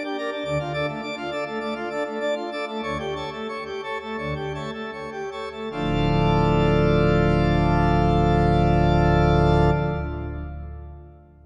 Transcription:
0.05 0.17 G4 medium
0.18 0.30 A#4 medium
0.18 0.30 D5 medium
0.32 0.44 D4 medium
0.45 0.57 D2 loud
0.45 0.58 D3 loud
0.45 0.58 D5 loud
0.60 0.73 F4 medium
0.74 0.87 D4 medium
0.74 0.86 A4 medium
0.74 0.86 D5 medium
0.88 1.01 A3 medium
1.02 1.15 D4 medium
1.02 1.15 D5 medium
1.18 1.30 F4 medium
1.32 1.44 A4 medium
1.32 1.44 D5 loud
1.46 1.59 A3 medium
1.61 1.74 A3 medium
1.61 1.74 D5 loud
1.76 1.89 F4 medium
1.90 2.04 D4 medium
1.90 2.03 A4 medium
1.90 2.03 D5 medium
2.05 2.19 A3 medium
2.21 2.34 D4 medium
2.21 2.34 D5 medium
2.36 2.50 F4 medium
2.51 2.65 A4 medium
2.51 2.65 D5 medium
2.67 2.81 A3 medium
2.83 2.97 D2 loud
2.83 2.97 D3 loud
2.83 2.98 C#5 loud
3.00 3.14 G4 medium
3.16 3.30 A4 medium
3.16 3.30 C#5 medium
3.32 3.47 A3 medium
3.49 3.64 C#5 medium
3.66 3.81 G4 medium
3.83 3.98 A4 medium
3.83 3.98 C#5 medium
4.01 4.16 A3 medium
4.18 4.33 D2 medium
4.18 4.33 D3 medium
4.18 4.34 C#5 medium
4.36 4.52 G4 medium
4.54 4.71 A3 medium
4.54 4.70 A4 medium
4.54 4.70 C#5 medium
4.74 4.90 A3 medium
4.93 5.10 C#5 medium
5.12 5.30 G4 medium
5.32 5.49 A4 medium
5.32 5.49 C#5 medium
5.52 5.69 A3 medium
5.72 9.70 D1 medium
5.72 9.70 D2 medium
5.72 9.70 A2 medium
5.72 9.70 F3 medium
5.72 9.70 A3 medium
5.72 9.70 D4 medium
5.72 9.70 F4 medium

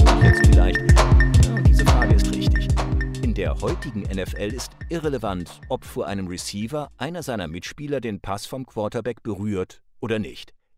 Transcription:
0.00 0.52 D3 medium
0.00 0.52 A3 medium
0.00 0.52 D4 medium
0.00 1.99 F4 medium
0.07 clap loud
0.07 closed hi-hat medium
0.21 kick soft
0.21 claves soft
0.23 kick medium
0.23 claves soft
0.25 kick medium
0.25 claves soft
0.26 kick medium
0.26 claves soft
0.28 kick medium
0.28 claves soft
0.33 claves medium
0.37 claves medium
0.40 kick loud
0.40 closed hi-hat soft
0.40 claves medium
0.52 4.13 C3 medium
0.52 kick loud
0.52 closed hi-hat medium
0.75 claves medium
0.89 kick loud
0.89 closed hi-hat soft
0.89 claves medium
0.98 clap loud
0.98 closed hi-hat medium
1.12 kick loud
1.19 4.13 G3 medium
1.19 claves medium
1.27 4.13 D#4 medium
1.34 kick soft
1.34 kick medium
1.34 closed hi-hat soft
1.40 kick medium
1.40 closed hi-hat medium
1.57 claves soft
1.65 kick loud
1.79 closed hi-hat soft
1.79 claves soft
1.88 kick loud
1.88 clap loud
1.88 closed hi-hat medium
2.02 claves medium
2.10 kick loud
2.24 closed hi-hat soft
2.33 closed hi-hat medium
2.47 kick loud
2.56 claves medium
2.70 kick medium
2.70 closed hi-hat soft
2.78 clap loud
2.78 closed hi-hat medium
2.92 kick medium
3.01 claves medium
3.15 closed hi-hat soft
3.23 kick loud
3.23 closed hi-hat medium
3.46 kick medium
3.60 closed hi-hat soft
3.68 kick medium
3.68 clap loud
3.68 closed hi-hat medium
3.82 claves medium
4.05 kick loud
4.05 closed hi-hat soft
4.13 7.74 D3 medium
4.13 closed hi-hat medium
4.27 kick medium
4.36 7.74 A3 medium
4.36 claves medium
4.50 kick medium
4.50 closed hi-hat soft
4.50 claves medium
4.58 clap loud
4.58 closed hi-hat medium
4.81 kick loud
4.81 claves medium
4.95 closed hi-hat soft
5.04 kick medium
5.04 closed hi-hat medium
5.09 7.74 D4 medium
5.18 claves soft
5.26 kick medium
5.40 closed hi-hat soft
5.40 claves soft
5.45 7.74 F4 medium
5.49 clap loud
5.49 closed hi-hat medium
5.63 kick loud
5.63 claves medium
5.85 kick medium
6.08 kick loud
6.08 closed hi-hat medium
6.12 claves medium
6.30 closed hi-hat soft
6.30 claves medium
6.39 kick loud
6.39 clap loud
6.39 closed hi-hat medium
6.42 closed hi-hat soft
6.46 closed hi-hat soft
6.49 closed hi-hat soft
6.53 closed hi-hat soft
6.55 closed hi-hat soft
6.57 closed hi-hat soft
6.59 kick medium
6.59 closed hi-hat soft
6.59 claves medium
6.76 closed hi-hat soft
6.80 closed hi-hat soft
6.84 kick medium
6.84 closed hi-hat medium
6.91 closed hi-hat soft
7.07 clap medium
7.07 claves medium
7.21 kick loud
7.21 closed hi-hat soft
7.29 clap loud
7.29 closed hi-hat medium
7.43 kick medium
7.43 closed hi-hat soft
7.52 claves medium
7.66 kick medium
7.66 closed hi-hat soft

